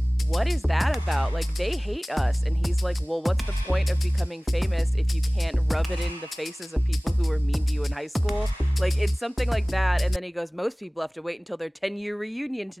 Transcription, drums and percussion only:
0.20 shaker medium
0.34 shaker medium
0.50 shaker soft
0.81 kick loud
0.81 shaker medium
0.94 finger snap medium
0.94 shaker medium
1.11 shaker soft
1.42 shaker medium
1.56 shaker medium
1.73 shaker soft
2.03 shaker medium
2.17 kick loud
2.17 shaker medium
2.34 shaker soft
2.64 kick medium
2.64 shaker medium
2.78 shaker medium
2.95 shaker soft
3.26 kick loud
3.26 shaker medium
3.39 finger snap medium
3.39 shaker medium
3.57 shaker soft
3.87 shaker medium
4.01 shaker medium
4.18 shaker soft
4.48 shaker medium
4.62 kick loud
4.62 shaker medium
4.79 shaker soft
5.09 shaker medium
5.23 shaker medium
5.40 shaker soft
5.70 kick loud
5.70 shaker medium
5.85 finger snap medium
5.85 shaker medium
6.01 shaker soft
6.32 shaker medium
6.46 shaker medium
6.62 shaker soft
6.93 shaker medium
7.07 kick loud
7.07 shaker soft
7.24 shaker soft
7.54 kick medium
7.54 shaker medium
7.68 shaker medium
7.84 shaker soft
8.15 kick loud
8.15 shaker medium
8.29 finger snap medium
8.29 shaker medium
8.46 shaker soft
8.77 shaker medium
8.91 shaker medium
9.07 shaker soft
9.38 shaker medium
9.52 kick loud
9.52 shaker medium
9.69 shaker soft
9.99 shaker medium
10.13 shaker medium

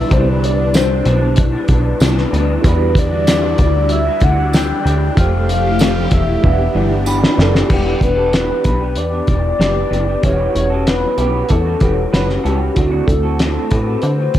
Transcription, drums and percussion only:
0.11 kick loud
0.11 closed hi-hat medium
0.44 closed hi-hat medium
0.74 snare loud
0.74 closed hi-hat medium
0.74 tambourine medium
1.05 closed hi-hat medium
1.36 kick medium
1.36 closed hi-hat medium
1.68 kick medium
1.68 closed hi-hat medium
2.00 snare loud
2.00 closed hi-hat loud
2.00 tambourine medium
2.18 snare soft
2.34 closed hi-hat medium
2.64 kick loud
2.64 closed hi-hat medium
2.95 kick medium
2.95 closed hi-hat medium
3.27 snare loud
3.27 closed hi-hat loud
3.27 tambourine medium
3.58 kick medium
3.58 closed hi-hat medium
3.89 closed hi-hat medium
4.20 kick medium
4.20 closed hi-hat medium
4.53 snare loud
4.53 closed hi-hat medium
4.53 tambourine medium
4.87 closed hi-hat medium
5.17 kick loud
5.17 closed hi-hat medium
5.49 closed hi-hat medium
5.79 snare loud
5.79 closed hi-hat loud
5.79 tambourine medium
6.11 kick medium
6.11 closed hi-hat medium
6.44 kick medium
7.06 tambourine medium
7.24 snare medium
7.39 snare loud
7.55 snare medium
7.70 kick loud
7.70 crash medium
8.01 kick medium
8.01 closed hi-hat medium
8.33 snare loud
8.33 closed hi-hat medium
8.64 kick medium
8.64 closed hi-hat medium
8.96 closed hi-hat medium
9.27 kick medium
9.27 closed hi-hat medium
9.61 snare loud
9.61 closed hi-hat medium
9.93 closed hi-hat medium
10.23 kick medium
10.23 closed hi-hat medium
10.56 closed hi-hat medium
10.87 snare loud
10.87 closed hi-hat loud
11.18 closed hi-hat medium
11.49 kick medium
11.49 closed hi-hat medium
11.80 kick medium
11.80 closed hi-hat medium
12.14 snare loud
12.14 closed hi-hat medium
12.30 snare soft
12.46 closed hi-hat medium
12.76 kick loud
12.76 closed hi-hat medium
13.08 kick medium
13.08 closed hi-hat medium
13.39 snare loud
13.39 closed hi-hat loud
13.71 kick medium
13.71 closed hi-hat medium
14.02 closed hi-hat medium
14.34 kick medium
14.34 closed hi-hat medium

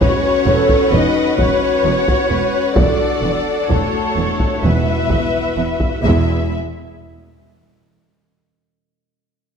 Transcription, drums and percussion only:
0.01 taiko medium
0.69 taiko medium
1.39 taiko medium
2.08 taiko medium
2.76 taiko medium
3.70 taiko medium
4.40 taiko medium
5.10 taiko medium
5.80 taiko medium
6.04 taiko soft

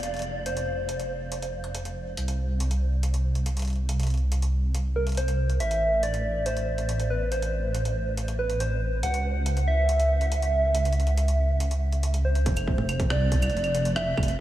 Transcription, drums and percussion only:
0.03 closed hi-hat medium
0.14 closed hi-hat soft
0.17 closed hi-hat soft
0.19 closed hi-hat soft
0.22 closed hi-hat soft
0.46 closed hi-hat medium
0.57 closed hi-hat soft
0.89 closed hi-hat medium
1.00 closed hi-hat soft
1.32 closed hi-hat medium
1.42 closed hi-hat soft
1.64 closed hi-hat soft
1.75 closed hi-hat medium
1.85 closed hi-hat soft
2.17 closed hi-hat medium
2.28 closed hi-hat soft
2.60 closed hi-hat medium
2.71 closed hi-hat soft
3.03 closed hi-hat medium
3.14 closed hi-hat soft
3.35 closed hi-hat soft
3.46 closed hi-hat medium
3.57 closed hi-hat soft
3.59 closed hi-hat soft
3.62 closed hi-hat soft
3.65 closed hi-hat soft
3.67 closed hi-hat soft
3.70 closed hi-hat soft
3.73 closed hi-hat soft
3.76 closed hi-hat soft
3.89 closed hi-hat medium
4.00 closed hi-hat soft
4.03 closed hi-hat soft
4.07 closed hi-hat soft
4.10 closed hi-hat soft
4.14 closed hi-hat soft
4.17 closed hi-hat soft
4.32 closed hi-hat medium
4.42 closed hi-hat soft
4.74 closed hi-hat medium
5.07 closed hi-hat soft
5.09 closed hi-hat soft
5.12 closed hi-hat soft
5.15 closed hi-hat soft
5.17 closed hi-hat medium
5.28 closed hi-hat soft
5.50 closed hi-hat soft
5.60 closed hi-hat medium
5.71 closed hi-hat soft
6.03 closed hi-hat medium
6.14 closed hi-hat soft
6.46 closed hi-hat medium
6.57 closed hi-hat soft
6.78 closed hi-hat soft
6.89 closed hi-hat medium
7.00 closed hi-hat soft
7.32 closed hi-hat medium
7.42 closed hi-hat soft
7.75 closed hi-hat medium
7.85 closed hi-hat soft
8.17 closed hi-hat medium
8.28 closed hi-hat soft
8.50 closed hi-hat soft
8.60 closed hi-hat medium
9.03 closed hi-hat medium
9.14 closed hi-hat soft
9.46 closed hi-hat medium
9.57 closed hi-hat soft
9.89 closed hi-hat medium
10.00 closed hi-hat soft
10.21 closed hi-hat soft
10.32 closed hi-hat medium
10.42 closed hi-hat soft
10.75 closed hi-hat medium
10.85 closed hi-hat soft
10.93 closed hi-hat soft
11.00 closed hi-hat soft
11.07 closed hi-hat soft
11.17 closed hi-hat medium
11.28 closed hi-hat soft
11.60 closed hi-hat medium
11.71 closed hi-hat soft
11.92 closed hi-hat soft
12.03 closed hi-hat medium
12.14 closed hi-hat soft
12.35 closed hi-hat soft
12.46 kick loud
12.46 closed hi-hat medium
12.57 closed hi-hat medium
12.57 claves medium
12.57 shaker medium
12.67 kick loud
12.78 mid tom medium
12.89 closed hi-hat medium
12.89 claves medium
13.00 kick loud
13.00 closed hi-hat medium
13.10 cross-stick loud
13.10 claves medium
13.32 kick medium
13.32 closed hi-hat medium
13.42 closed hi-hat soft
13.42 claves medium
13.42 shaker medium
13.50 closed hi-hat soft
13.57 closed hi-hat soft
13.64 closed hi-hat soft
13.64 claves medium
13.75 closed hi-hat medium
13.85 closed hi-hat medium
13.96 cross-stick loud
13.96 claves medium
14.17 kick loud
14.17 claves medium
14.23 closed hi-hat medium
14.28 closed hi-hat medium

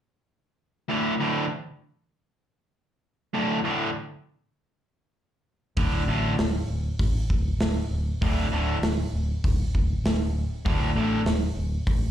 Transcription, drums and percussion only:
5.77 kick loud
5.77 open hi-hat soft
6.39 snare loud
6.39 open hi-hat medium
6.99 kick loud
6.99 open hi-hat medium
7.30 kick medium
7.60 snare loud
7.60 open hi-hat medium
8.22 kick loud
8.22 open hi-hat medium
8.83 snare loud
8.83 open hi-hat medium
9.44 kick loud
9.44 open hi-hat medium
9.75 kick medium
10.05 snare loud
10.05 open hi-hat medium
10.66 kick loud
10.66 open hi-hat soft
11.26 snare loud
11.26 open hi-hat medium
11.87 kick loud
11.87 open hi-hat medium

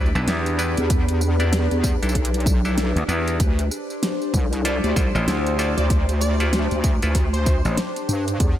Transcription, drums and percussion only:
0.06 tambourine soft
0.15 tambourine soft
0.28 snare loud
0.28 closed hi-hat medium
0.28 tambourine soft
0.46 closed hi-hat soft
0.46 tambourine soft
0.59 tambourine medium
0.77 closed hi-hat medium
0.77 tambourine soft
0.90 kick loud
0.90 closed hi-hat medium
0.90 tambourine soft
1.09 closed hi-hat medium
1.09 tambourine soft
1.21 cross-stick medium
1.21 tambourine medium
1.40 closed hi-hat soft
1.40 tambourine soft
1.53 snare loud
1.53 closed hi-hat medium
1.53 tambourine soft
1.71 closed hi-hat soft
1.71 tambourine soft
1.84 kick loud
1.84 tambourine medium
2.03 closed hi-hat soft
2.03 tambourine soft
2.09 tambourine soft
2.15 kick medium
2.15 closed hi-hat medium
2.25 closed hi-hat medium
2.34 closed hi-hat medium
2.34 tambourine soft
2.40 closed hi-hat soft
2.46 kick loud
2.46 tambourine medium
2.65 tambourine soft
2.78 snare loud
2.78 closed hi-hat medium
2.78 tambourine soft
2.97 closed hi-hat soft
2.97 tambourine soft
3.09 tambourine medium
3.28 closed hi-hat medium
3.28 tambourine soft
3.40 kick loud
3.40 closed hi-hat medium
3.40 tambourine soft
3.59 cross-stick soft
3.59 closed hi-hat medium
3.59 tambourine soft
3.71 cross-stick soft
3.71 tambourine medium
3.90 tambourine soft
4.03 snare loud
4.03 closed hi-hat medium
4.03 tambourine soft
4.22 tambourine soft
4.34 kick loud
4.34 tambourine medium
4.39 cross-stick soft
4.43 cross-stick soft
4.48 cross-stick soft
4.53 cross-stick soft
4.53 closed hi-hat soft
4.53 tambourine soft
4.56 cross-stick soft
4.59 cross-stick soft
4.62 cross-stick soft
4.62 closed hi-hat medium
4.62 tambourine soft
4.84 closed hi-hat soft
4.84 tambourine soft
4.96 kick loud
4.96 tambourine medium
5.15 tambourine soft
5.28 snare loud
5.28 closed hi-hat medium
5.28 tambourine soft
5.47 closed hi-hat soft
5.47 tambourine soft
5.59 tambourine medium
5.78 closed hi-hat medium
5.78 tambourine soft
5.90 kick loud
5.90 closed hi-hat medium
5.90 tambourine soft
6.09 cross-stick soft
6.09 closed hi-hat medium
6.09 tambourine soft
6.21 cross-stick medium
6.21 tambourine medium
6.40 closed hi-hat soft
6.40 tambourine soft
6.53 snare loud
6.53 closed hi-hat medium
6.53 tambourine soft
6.71 closed hi-hat soft
6.71 tambourine soft
6.84 kick loud
6.84 cross-stick soft
6.84 tambourine medium
7.02 closed hi-hat soft
7.02 tambourine soft
7.15 kick medium
7.15 closed hi-hat medium
7.15 tambourine soft
7.34 closed hi-hat soft
7.34 tambourine soft
7.46 kick loud
7.46 tambourine medium
7.65 tambourine soft
7.78 snare loud
7.78 closed hi-hat medium
7.78 tambourine soft
7.96 closed hi-hat soft
7.96 tambourine soft
8.09 tambourine medium
8.28 closed hi-hat medium
8.28 tambourine soft
8.40 kick loud
8.40 closed hi-hat medium
8.40 tambourine soft

